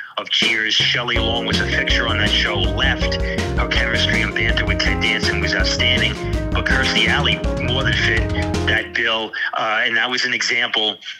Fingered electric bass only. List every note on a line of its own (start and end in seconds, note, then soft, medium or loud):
1.16 1.30 F1 medium
1.51 1.59 F2 medium
1.61 1.76 C2 medium
2.08 2.26 F1 medium
2.26 2.41 A#1 medium
2.55 2.76 G1 medium
2.83 2.90 F2 medium
3.01 3.15 F1 loud
3.37 3.45 F2 medium
3.47 3.62 C2 medium
3.93 4.12 F1 medium
4.12 4.26 A#1 medium
4.40 4.61 G1 medium
4.67 4.75 F2 medium
4.86 5.00 F1 medium
5.23 5.30 F2 medium
5.32 5.47 D#2 medium
5.77 5.97 F1 loud
5.96 6.10 C2 medium
6.23 6.45 G#1 medium
6.52 6.59 F2 medium
6.70 6.85 F1 loud
7.07 7.14 F2 medium
7.15 7.30 D#2 medium
7.62 7.82 F1 medium
7.81 7.95 C2 medium
7.99 8.16 G#1 medium
8.18 8.34 G1 medium
8.36 8.53 F1 medium
8.54 8.72 F1 medium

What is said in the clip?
of Cheers, Shelley Long was a fixture on that show. Left her chemistry and banter with Ted Danson was outstanding, but Kirstie Alley more than fit that bill, uh, and that was an example